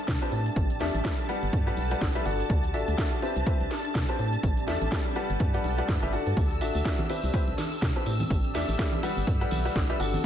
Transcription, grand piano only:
0.22 0.36 C4 medium
0.22 0.36 G4 medium
0.22 0.36 B4 medium
0.22 0.36 C5 medium
0.22 0.36 A5 medium
0.80 1.02 A3 medium
0.80 1.02 G4 medium
0.80 1.02 A4 medium
0.80 1.02 D5 medium
0.80 1.02 E5 loud
1.05 1.26 G3 medium
1.05 1.26 G4 medium
1.05 1.26 A4 medium
1.05 1.26 D5 medium
1.05 1.26 E5 medium
1.29 1.64 G3 medium
1.29 1.64 G4 medium
1.29 1.64 B4 medium
1.29 1.64 D5 medium
1.29 1.64 F#5 loud
1.67 1.88 G3 medium
1.67 1.88 G4 medium
1.67 1.88 B4 medium
1.67 1.88 D5 medium
1.67 1.88 F#5 medium
1.91 2.12 G3 medium
1.91 2.12 G4 medium
1.91 2.12 B4 medium
1.91 2.12 D5 medium
1.91 2.12 F#5 loud
2.15 2.23 G3 loud
2.15 2.23 G4 medium
2.15 2.23 B4 medium
2.15 2.23 D5 medium
2.15 2.23 E5 loud
2.26 2.72 D3 medium
2.26 2.72 F#4 medium
2.26 2.72 A4 medium
2.26 2.72 D5 medium
2.26 2.72 F#5 loud
2.74 2.96 D3 medium
2.74 2.96 F#4 medium
2.74 2.96 A4 medium
2.74 2.96 D5 medium
2.74 2.96 E5 loud
2.98 3.15 F#4 medium
2.98 3.15 A4 medium
2.98 3.15 D5 medium
2.98 3.15 E5 loud
3.22 3.44 C4 medium
3.22 3.44 G4 medium
3.22 3.44 B4 medium
3.22 3.44 C5 medium
3.22 3.44 E5 medium
3.46 3.64 C4 medium
3.46 3.64 G4 medium
3.46 3.64 B4 medium
3.46 3.64 C5 medium
3.46 3.64 E5 loud
4.09 4.23 C4 medium
4.09 4.23 G4 medium
4.09 4.23 B4 medium
4.09 4.23 C5 medium
4.09 4.23 A5 medium
4.67 4.89 A3 medium
4.67 4.89 G4 medium
4.67 4.89 A4 medium
4.67 4.89 D5 medium
4.67 4.89 E5 loud
4.92 5.13 G3 medium
4.92 5.13 G4 medium
4.92 5.13 A4 medium
4.92 5.13 D5 medium
4.92 5.13 E5 medium
5.16 5.51 G3 medium
5.16 5.51 G4 medium
5.16 5.51 B4 medium
5.16 5.51 D5 medium
5.16 5.51 F#5 loud
5.54 5.75 G3 medium
5.54 5.75 G4 medium
5.54 5.75 B4 medium
5.54 5.75 D5 medium
5.54 5.75 F#5 loud
5.78 5.99 G3 medium
5.78 5.99 G4 medium
5.78 5.99 B4 medium
5.78 5.99 D5 medium
5.78 5.99 F#5 loud
6.02 6.10 G3 loud
6.02 6.10 G4 medium
6.02 6.10 B4 medium
6.02 6.10 D5 medium
6.02 6.10 E5 loud
6.13 6.59 D3 loud
6.13 6.59 F#4 medium
6.13 6.59 A4 medium
6.13 6.59 D5 medium
6.13 6.59 F#5 loud
6.61 6.83 D3 medium
6.61 6.83 F#4 medium
6.61 6.83 A4 medium
6.61 6.83 D5 medium
6.61 6.83 E5 loud
6.85 7.02 F#4 medium
6.85 7.02 A4 medium
6.85 7.02 D5 medium
6.85 7.02 E5 loud
7.09 7.31 C4 medium
7.09 7.31 G4 medium
7.09 7.31 B4 medium
7.09 7.31 C5 medium
7.09 7.31 E5 medium
7.34 7.51 C4 medium
7.34 7.51 G4 medium
7.34 7.51 B4 medium
7.34 7.51 C5 medium
7.34 7.51 E5 loud
7.96 8.11 C4 medium
7.96 8.11 G4 medium
7.96 8.11 B4 medium
7.96 8.11 C5 medium
7.96 8.11 A5 medium
8.55 8.76 A3 medium
8.55 8.76 G4 medium
8.55 8.76 A4 medium
8.55 8.76 D5 medium
8.55 8.76 E5 loud
8.79 9.01 G3 medium
8.79 9.01 G4 medium
8.79 9.01 A4 medium
8.79 9.01 D5 medium
8.79 9.01 E5 medium
9.03 9.38 G3 loud
9.03 9.38 G4 medium
9.03 9.38 B4 medium
9.03 9.38 D5 medium
9.03 9.38 F#5 loud
9.41 9.63 G3 medium
9.41 9.63 G4 medium
9.41 9.63 B4 medium
9.41 9.63 D5 medium
9.41 9.63 F#5 loud
9.65 9.86 G3 medium
9.65 9.86 G4 medium
9.65 9.86 B4 medium
9.65 9.86 D5 medium
9.65 9.86 F#5 medium
9.89 9.97 G3 loud
9.89 9.97 G4 medium
9.89 9.97 B4 medium
9.89 9.97 D5 medium
9.89 9.97 E5 loud
10.00 10.26 D3 loud
10.00 10.26 F#4 medium
10.00 10.26 A4 medium
10.00 10.26 D5 medium
10.00 10.26 F#5 loud

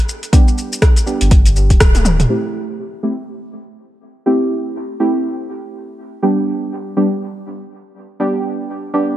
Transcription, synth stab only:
0.33 1.04 G3 medium
0.33 1.04 B3 medium
0.33 1.04 D4 medium
0.33 1.04 G4 loud
1.06 2.27 G3 medium
1.06 2.27 B3 medium
1.06 2.27 D4 medium
1.06 2.27 G4 medium
2.29 3.01 A3 medium
2.29 3.01 C4 medium
2.29 3.01 E4 medium
2.29 3.01 G4 loud
3.03 3.13 A3 medium
3.03 3.13 C4 medium
3.03 3.13 E4 medium
3.03 3.13 G4 medium
4.26 4.97 A3 medium
4.26 4.98 C4 medium
4.26 4.98 E4 medium
4.26 4.97 G4 medium
5.00 6.21 A3 medium
5.00 6.20 C4 medium
5.00 6.20 E4 medium
5.00 6.21 G4 medium
6.22 6.94 G3 medium
6.22 6.94 B3 medium
6.22 6.94 D4 medium
6.22 6.94 G4 medium
6.97 7.07 G3 medium
6.97 7.07 B3 medium
6.97 7.07 D4 medium
6.97 7.07 G4 medium
8.20 8.91 G3 medium
8.20 8.91 B3 medium
8.20 8.91 D4 medium
8.20 8.91 G4 medium
8.93 9.16 G3 medium
8.93 9.16 B3 medium
8.93 9.16 D4 medium
8.93 9.16 G4 medium

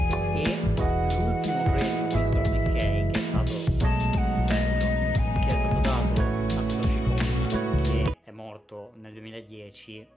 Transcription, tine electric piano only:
0.00 0.10 E3 medium
0.00 0.10 E4 medium
0.00 0.11 F#4 medium
0.00 0.12 G#4 medium
0.00 0.13 D5 loud
0.10 0.76 E3 medium
0.10 0.77 E4 medium
0.10 0.78 F#4 medium
0.10 0.79 G#4 medium
0.10 0.79 D5 medium
0.77 1.45 E3 medium
0.77 1.45 E4 medium
0.77 1.46 F#4 medium
0.77 1.46 G#4 medium
0.77 1.47 D#5 medium
1.65 2.03 E3 medium
1.65 2.03 E4 medium
1.65 2.03 F#4 medium
1.65 2.04 G#4 medium
1.65 2.04 D#5 medium
2.12 3.15 E3 medium
2.12 3.15 E4 medium
2.12 3.16 F#4 medium
2.12 3.16 G#4 medium
2.12 3.17 E5 medium
3.81 4.84 B2 medium
3.81 4.84 F#3 medium
3.81 4.85 G#3 medium
3.81 4.84 A3 medium
3.81 4.85 C#5 medium
3.81 4.85 D#5 loud
5.49 6.17 B2 medium
5.49 6.17 F#3 medium
5.49 6.16 A3 medium
5.49 6.18 G#4 medium
5.49 6.18 C#5 medium
5.49 6.18 D#5 medium
6.16 7.26 A2 medium
6.16 7.27 A3 medium
6.16 7.27 F#4 medium
6.16 7.28 B4 medium
6.16 7.28 C#5 loud
7.51 8.14 A2 medium
7.51 8.14 A3 medium
7.51 8.14 F#4 medium
7.51 8.14 B4 medium
7.51 8.14 C#5 medium

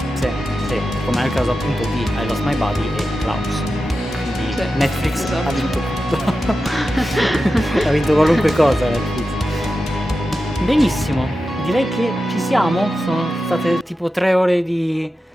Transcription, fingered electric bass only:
0.00 0.22 C#2 medium
0.22 0.44 G#1 medium
0.46 0.67 G#1 medium
0.69 0.90 G#1 medium
0.93 1.14 G#1 medium
1.15 1.36 D#2 medium
1.38 1.59 G#1 medium
1.60 1.82 G#1 medium
1.83 2.05 G#1 medium
2.07 2.28 G#1 medium
2.29 2.51 G#1 medium
2.52 2.74 G#1 medium
2.75 2.97 G#1 medium
2.99 3.20 G#1 medium
3.21 3.42 G#1 medium
3.45 3.66 G#1 medium
3.67 3.89 B1 medium
3.90 4.11 B1 medium
4.12 4.34 B1 medium
4.36 4.57 B1 medium
4.59 4.80 B1 medium
4.82 5.03 F#1 medium
5.04 5.26 B1 medium
5.28 5.49 B1 medium
5.51 5.72 B1 medium
5.74 5.95 B1 medium
5.97 6.18 B1 medium
6.20 6.41 B1 medium
6.43 6.64 B1 medium
6.65 6.87 B1 medium
6.88 7.10 B1 medium
7.11 7.32 B1 medium
7.34 7.55 C#2 medium
7.57 7.78 G#1 medium
7.80 8.01 G#1 medium
8.03 8.24 G#1 loud
8.25 8.47 G#1 medium
8.48 8.70 D#2 medium
8.72 8.93 G#1 medium
8.94 9.16 G#1 loud
9.18 9.39 G#1 medium
9.41 9.62 G#1 medium
9.64 9.85 G#1 medium
9.87 10.08 G#1 medium
10.09 10.31 G#1 medium
10.32 10.54 G#1 loud
10.56 10.77 G#1 medium
10.79 11.00 G#1 medium
11.02 11.23 A#1 medium

